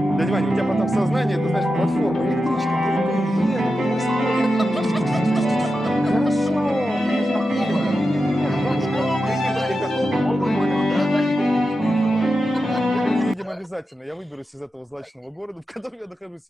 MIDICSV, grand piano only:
0, 0, Header, 1, 2, 480
1, 0, Start_track
1, 0, Key_signature, 0, "major"
1, 0, Tempo, 411241
1, 117, Time_signature, 4, 2, 24, 8
1, 8756, Tempo, 436364
1, 11635, Key_signature, 1, "major"
1, 11636, Tempo, 417246
1, 15335, End_track
2, 0, Start_track
2, 0, Title_t, "Grand piano"
2, 0, Program_c, 0, 0
2, 0, Control_c, 0, 64, 127
2, 0, Note_on_c, 0, 43, 41
2, 0, Note_on_c, 0, 50, 35
2, 0, Note_on_c, 0, 55, 36
2, 0, Note_on_c, 0, 65, 35
2, 0, Note_on_c, 0, 67, 37
2, 0, Note_on_c, 0, 77, 37
2, 0, Note_on_c, 0, 79, 37
2, 115, Note_on_c, 0, 36, 45
2, 118, Note_off_c, 0, 55, 0
2, 140, Control_c, 0, 64, 0
2, 141, Note_off_c, 0, 50, 0
2, 142, Note_off_c, 0, 43, 0
2, 142, Note_off_c, 0, 79, 0
2, 144, Note_off_c, 0, 65, 0
2, 146, Note_off_c, 0, 77, 0
2, 152, Note_off_c, 0, 67, 0
2, 231, Note_on_c, 0, 43, 33
2, 311, Control_c, 0, 64, 127
2, 353, Note_on_c, 0, 55, 35
2, 427, Note_off_c, 0, 43, 0
2, 474, Note_on_c, 0, 64, 36
2, 548, Note_off_c, 0, 55, 0
2, 587, Note_on_c, 0, 67, 37
2, 668, Note_off_c, 0, 64, 0
2, 712, Note_on_c, 0, 64, 37
2, 784, Note_off_c, 0, 67, 0
2, 834, Note_on_c, 0, 76, 38
2, 906, Note_off_c, 0, 64, 0
2, 951, Note_on_c, 0, 79, 38
2, 1027, Note_off_c, 0, 76, 0
2, 1047, Note_off_c, 0, 36, 0
2, 1074, Note_off_c, 0, 79, 0
2, 1074, Note_on_c, 0, 38, 46
2, 1099, Control_c, 0, 64, 0
2, 1196, Note_on_c, 0, 50, 34
2, 1280, Control_c, 0, 64, 127
2, 1317, Note_on_c, 0, 55, 39
2, 1389, Note_off_c, 0, 50, 0
2, 1440, Note_on_c, 0, 67, 40
2, 1510, Note_off_c, 0, 55, 0
2, 1560, Note_on_c, 0, 71, 42
2, 1632, Note_off_c, 0, 67, 0
2, 1680, Note_on_c, 0, 67, 37
2, 1753, Note_off_c, 0, 71, 0
2, 1796, Note_on_c, 0, 79, 44
2, 1873, Note_off_c, 0, 67, 0
2, 1922, Note_on_c, 0, 83, 43
2, 1990, Note_off_c, 0, 79, 0
2, 2009, Note_off_c, 0, 38, 0
2, 2040, Note_off_c, 0, 83, 0
2, 2044, Note_on_c, 0, 40, 50
2, 2061, Control_c, 0, 64, 0
2, 2157, Note_on_c, 0, 52, 39
2, 2258, Control_c, 0, 64, 127
2, 2278, Note_on_c, 0, 55, 40
2, 2345, Note_off_c, 0, 52, 0
2, 2399, Note_on_c, 0, 67, 39
2, 2465, Note_off_c, 0, 55, 0
2, 2520, Note_on_c, 0, 72, 43
2, 2585, Note_off_c, 0, 67, 0
2, 2639, Note_on_c, 0, 67, 41
2, 2705, Note_off_c, 0, 72, 0
2, 2760, Note_on_c, 0, 79, 41
2, 2824, Note_off_c, 0, 67, 0
2, 2874, Note_on_c, 0, 84, 43
2, 2944, Note_off_c, 0, 79, 0
2, 3002, Note_on_c, 0, 79, 42
2, 3061, Note_off_c, 0, 84, 0
2, 3119, Note_on_c, 0, 84, 44
2, 3185, Note_off_c, 0, 79, 0
2, 3228, Note_on_c, 0, 79, 44
2, 3304, Note_off_c, 0, 84, 0
2, 3350, Note_on_c, 0, 67, 42
2, 3418, Note_off_c, 0, 79, 0
2, 3463, Note_on_c, 0, 72, 47
2, 3539, Note_off_c, 0, 67, 0
2, 3582, Note_on_c, 0, 67, 41
2, 3655, Note_off_c, 0, 72, 0
2, 3706, Note_on_c, 0, 55, 46
2, 3775, Note_off_c, 0, 67, 0
2, 3820, Note_on_c, 0, 52, 40
2, 3896, Note_off_c, 0, 55, 0
2, 3898, Note_off_c, 0, 40, 0
2, 3934, Note_on_c, 0, 41, 53
2, 3941, Note_off_c, 0, 52, 0
2, 3964, Control_c, 0, 64, 0
2, 4058, Note_on_c, 0, 48, 45
2, 4125, Control_c, 0, 64, 127
2, 4179, Note_on_c, 0, 57, 43
2, 4250, Note_off_c, 0, 48, 0
2, 4294, Note_on_c, 0, 65, 43
2, 4369, Note_off_c, 0, 57, 0
2, 4412, Note_on_c, 0, 72, 46
2, 4486, Note_off_c, 0, 65, 0
2, 4528, Note_on_c, 0, 69, 45
2, 4605, Note_off_c, 0, 72, 0
2, 4644, Note_on_c, 0, 77, 43
2, 4723, Note_off_c, 0, 69, 0
2, 4775, Note_on_c, 0, 84, 46
2, 4842, Note_off_c, 0, 77, 0
2, 4894, Note_on_c, 0, 77, 49
2, 4968, Note_off_c, 0, 84, 0
2, 5016, Note_on_c, 0, 84, 47
2, 5087, Note_off_c, 0, 77, 0
2, 5136, Note_on_c, 0, 77, 47
2, 5207, Note_off_c, 0, 84, 0
2, 5257, Note_on_c, 0, 69, 44
2, 5327, Note_off_c, 0, 77, 0
2, 5369, Note_on_c, 0, 72, 46
2, 5447, Note_off_c, 0, 69, 0
2, 5489, Note_on_c, 0, 65, 45
2, 5563, Note_off_c, 0, 72, 0
2, 5608, Note_on_c, 0, 57, 45
2, 5684, Note_off_c, 0, 65, 0
2, 5727, Note_on_c, 0, 48, 41
2, 5803, Note_off_c, 0, 41, 0
2, 5803, Note_off_c, 0, 57, 0
2, 5846, Note_on_c, 0, 38, 52
2, 5850, Note_off_c, 0, 48, 0
2, 5876, Control_c, 0, 64, 0
2, 5968, Note_on_c, 0, 45, 44
2, 6088, Note_on_c, 0, 57, 39
2, 6093, Control_c, 0, 64, 127
2, 6163, Note_off_c, 0, 45, 0
2, 6203, Note_on_c, 0, 65, 42
2, 6284, Note_off_c, 0, 57, 0
2, 6329, Note_on_c, 0, 74, 45
2, 6401, Note_off_c, 0, 65, 0
2, 6451, Note_on_c, 0, 69, 38
2, 6525, Note_off_c, 0, 74, 0
2, 6572, Note_on_c, 0, 77, 44
2, 6645, Note_off_c, 0, 69, 0
2, 6696, Note_on_c, 0, 86, 46
2, 6766, Note_off_c, 0, 77, 0
2, 6782, Note_off_c, 0, 38, 0
2, 6810, Note_on_c, 0, 43, 50
2, 6815, Note_off_c, 0, 86, 0
2, 6839, Control_c, 0, 64, 0
2, 6935, Note_on_c, 0, 50, 40
2, 7050, Control_c, 0, 64, 127
2, 7052, Note_on_c, 0, 59, 44
2, 7127, Note_off_c, 0, 50, 0
2, 7173, Note_on_c, 0, 62, 40
2, 7246, Note_off_c, 0, 59, 0
2, 7294, Note_on_c, 0, 74, 43
2, 7367, Note_off_c, 0, 62, 0
2, 7418, Note_on_c, 0, 71, 44
2, 7489, Note_off_c, 0, 74, 0
2, 7543, Note_on_c, 0, 74, 45
2, 7613, Note_off_c, 0, 71, 0
2, 7664, Note_on_c, 0, 86, 44
2, 7737, Note_off_c, 0, 74, 0
2, 7752, Note_off_c, 0, 43, 0
2, 7785, Note_off_c, 0, 86, 0
2, 7786, Note_on_c, 0, 44, 50
2, 7807, Control_c, 0, 64, 0
2, 7907, Note_on_c, 0, 56, 39
2, 8020, Control_c, 0, 64, 127
2, 8025, Note_on_c, 0, 59, 35
2, 8100, Note_off_c, 0, 56, 0
2, 8146, Note_on_c, 0, 64, 39
2, 8219, Note_off_c, 0, 59, 0
2, 8270, Note_on_c, 0, 74, 41
2, 8340, Note_off_c, 0, 64, 0
2, 8395, Note_on_c, 0, 71, 36
2, 8463, Note_off_c, 0, 74, 0
2, 8519, Note_on_c, 0, 76, 38
2, 8586, Note_off_c, 0, 71, 0
2, 8636, Note_on_c, 0, 86, 40
2, 8709, Note_off_c, 0, 76, 0
2, 8726, Note_off_c, 0, 44, 0
2, 8756, Note_off_c, 0, 86, 0
2, 8760, Note_on_c, 0, 45, 44
2, 8776, Control_c, 0, 64, 0
2, 8876, Note_on_c, 0, 52, 33
2, 8961, Control_c, 0, 64, 127
2, 8988, Note_on_c, 0, 60, 34
2, 9057, Note_off_c, 0, 52, 0
2, 9107, Note_on_c, 0, 64, 37
2, 9173, Note_off_c, 0, 60, 0
2, 9207, Note_off_c, 0, 45, 0
2, 9221, Note_off_c, 0, 64, 0
2, 9230, Note_on_c, 0, 43, 41
2, 9241, Control_c, 0, 64, 0
2, 9341, Note_on_c, 0, 50, 29
2, 9414, Control_c, 0, 64, 127
2, 9462, Note_on_c, 0, 59, 35
2, 9534, Note_off_c, 0, 50, 0
2, 9586, Note_on_c, 0, 65, 30
2, 9656, Note_off_c, 0, 59, 0
2, 9696, Note_off_c, 0, 43, 0
2, 9707, Note_off_c, 0, 65, 0
2, 9708, Note_on_c, 0, 36, 44
2, 9728, Control_c, 0, 64, 0
2, 9834, Note_on_c, 0, 43, 33
2, 9922, Control_c, 0, 64, 127
2, 9959, Note_on_c, 0, 60, 31
2, 10027, Note_off_c, 0, 43, 0
2, 10078, Note_on_c, 0, 64, 32
2, 10151, Note_off_c, 0, 60, 0
2, 10200, Note_on_c, 0, 67, 33
2, 10270, Note_off_c, 0, 64, 0
2, 10322, Note_on_c, 0, 72, 30
2, 10391, Note_off_c, 0, 67, 0
2, 10438, Note_on_c, 0, 76, 32
2, 10513, Note_off_c, 0, 72, 0
2, 10559, Note_on_c, 0, 79, 32
2, 10632, Note_off_c, 0, 76, 0
2, 10675, Note_on_c, 0, 76, 33
2, 10752, Note_off_c, 0, 79, 0
2, 10805, Note_on_c, 0, 79, 30
2, 10870, Note_off_c, 0, 76, 0
2, 10915, Note_on_c, 0, 76, 33
2, 10994, Note_off_c, 0, 79, 0
2, 11040, Note_on_c, 0, 72, 32
2, 11108, Note_off_c, 0, 76, 0
2, 11160, Note_on_c, 0, 67, 32
2, 11231, Note_off_c, 0, 72, 0
2, 11277, Note_on_c, 0, 64, 30
2, 11351, Note_off_c, 0, 67, 0
2, 11405, Note_on_c, 0, 60, 33
2, 11469, Note_off_c, 0, 64, 0
2, 11521, Note_on_c, 0, 43, 29
2, 11591, Note_off_c, 0, 60, 0
2, 11593, Note_off_c, 0, 36, 0
2, 11624, Note_off_c, 0, 43, 0
2, 11638, Note_on_c, 0, 31, 50
2, 11641, Note_on_c, 0, 43, 54
2, 11659, Control_c, 0, 64, 0
2, 11838, Control_c, 0, 64, 127
2, 12126, Note_on_c, 0, 59, 39
2, 12133, Note_on_c, 0, 62, 42
2, 12137, Note_on_c, 0, 67, 42
2, 12554, Note_off_c, 0, 59, 0
2, 12557, Note_off_c, 0, 62, 0
2, 12559, Note_off_c, 0, 67, 0
2, 12569, Note_off_c, 0, 31, 0
2, 12571, Note_off_c, 0, 43, 0
2, 12599, Note_on_c, 0, 31, 47
2, 12599, Note_on_c, 0, 43, 42
2, 13080, Note_on_c, 0, 59, 43
2, 13085, Note_on_c, 0, 62, 42
2, 13090, Note_on_c, 0, 67, 45
2, 13515, Note_off_c, 0, 59, 0
2, 13518, Note_off_c, 0, 62, 0
2, 13520, Note_off_c, 0, 67, 0
2, 13532, Note_off_c, 0, 43, 0
2, 13533, Note_off_c, 0, 31, 0
2, 13555, Note_on_c, 0, 33, 48
2, 13556, Note_on_c, 0, 45, 55
2, 13584, Control_c, 0, 64, 0
2, 13738, Control_c, 0, 64, 127
2, 14041, Note_on_c, 0, 60, 42
2, 14043, Note_on_c, 0, 62, 41
2, 14049, Note_on_c, 0, 66, 44
2, 14476, Note_off_c, 0, 60, 0
2, 14477, Note_off_c, 0, 62, 0
2, 14480, Note_off_c, 0, 66, 0
2, 14490, Note_off_c, 0, 33, 0
2, 14490, Note_off_c, 0, 45, 0
2, 14513, Note_on_c, 0, 47, 48
2, 14517, Note_on_c, 0, 35, 52
2, 14546, Control_c, 0, 64, 0
2, 14705, Control_c, 0, 64, 127
2, 14996, Note_on_c, 0, 59, 44
2, 15002, Note_on_c, 0, 62, 44
2, 15006, Note_on_c, 0, 67, 49
2, 15335, Note_off_c, 0, 35, 0
2, 15335, Note_off_c, 0, 47, 0
2, 15335, Note_off_c, 0, 59, 0
2, 15335, Note_off_c, 0, 62, 0
2, 15335, Note_off_c, 0, 67, 0
2, 15335, End_track
0, 0, End_of_file